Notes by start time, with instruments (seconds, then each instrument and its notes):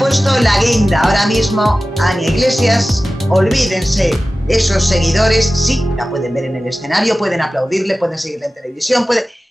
Already playing: analog synth pad A#2 C#3 G3 C#4 G4
0.11 analog synth bass G2, closed hi-hat
0.26 closed hi-hat
0.42 analog synth bass G1, kick, closed hi-hat
0.57 closed hi-hat
0.73 analog synth bass G1, closed hi-hat
0.88 closed hi-hat
1.03 analog synth bass G1, snare, closed hi-hat
1.19 closed hi-hat
1.34 analog synth bass G1, closed hi-hat
1.50 closed hi-hat
1.65 analog synth bass G1, kick, closed hi-hat
1.81 closed hi-hat
1.96 analog synth bass G1, closed hi-hat
2.12 closed hi-hat
2.27 analog synth bass G1, snare, closed hi-hat
2.43 closed hi-hat
2.58 analog synth bass G2, closed hi-hat
2.74 closed hi-hat
2.89 analog synth bass G1, kick, closed hi-hat
3.05 snare, closed hi-hat
3.20 analog synth bass G2, closed hi-hat
3.36 closed hi-hat
3.51 analog synth bass G1, snare, closed hi-hat
3.67 closed hi-hat
3.82 analog synth bass G1, closed hi-hat
3.97 closed hi-hat
4.13 analog synth bass F1, analog synth pad C3 F3 G#3 F4 G#4, kick, snare, clap, impact